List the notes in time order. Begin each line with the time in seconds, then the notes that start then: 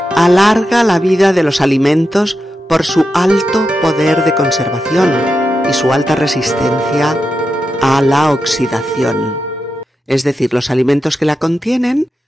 Already playing: F4 A#4 C5 D5
0.11 G4
2.89 G4
3.30 A#4
3.48 C5
3.69 D5
4.00 G5
4.07 F5
4.44 D5
4.85 C5
4.95 G3 A#3
5.01 C4 D4 F4 D5
5.12 G4 A#4
5.19 C5 D5
5.26 F5
5.64 D5
6.06 G4
6.30 F4
6.45 A#2 A#4
6.57 A#4
6.65 A#4
6.71 A#4
6.78 A#4
6.85 A#4
6.92 A#4
7.00 A#4
7.08 A#4
7.15 A#4
7.22 A#4
7.31 A#4
7.39 A#4
7.47 A#4
7.53 A#4
7.62 A#4
7.67 A#4
7.73 A#4
7.78 A#4
7.86 A#4
7.94 A#4
8.02 A#4
8.09 A#4
8.15 A#4
8.22 A#4
8.32 A#4
8.41 A#4
8.48 A#4
8.52 A#4
8.64 A#4
8.72 A#4
8.80 A#4
8.87 A#4
8.94 A#4
9.02 A#4
9.11 A#4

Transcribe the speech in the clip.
Alarga la vida de los alimentos por su alto poder de conservación y su alta resistencia a la oxidación. Es decir, los alimentos que la contienen